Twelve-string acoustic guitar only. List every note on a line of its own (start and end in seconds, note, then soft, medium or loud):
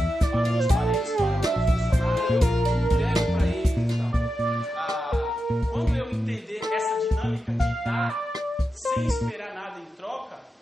0.00 0.37 E4 medium
0.45 0.65 F4 medium
0.69 0.90 E4 medium
0.94 1.14 D4 medium
1.18 1.38 C4 medium
1.43 1.63 D4 medium
1.67 2.08 E4 medium
2.17 2.37 F4 medium
2.41 2.62 F4 medium
2.65 2.86 D4 medium
2.90 3.11 C4 medium
3.15 3.36 D4 medium
3.40 3.80 E4 medium
3.89 4.10 F4 medium